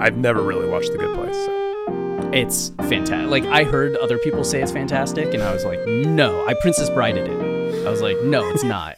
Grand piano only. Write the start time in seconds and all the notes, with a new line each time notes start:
Already playing: C3 F3 A#3 D4
0.35 C3 F3 A#3 D4
1.87 C3 F3 A#3 F4
2.18 C3 F3 A#3 D4
2.79 D#2 C3 F3 A#3 D5
4.32 D#2 C3 F3 A#3 D4
4.62 D#2 C3 F3 A#3 F4
4.93 C3 F3 A#3 D4
6.77 C3 F3 A#3 D4
7.09 C3 F3 A#3 D4
7.40 C3 F3 A#3 D#4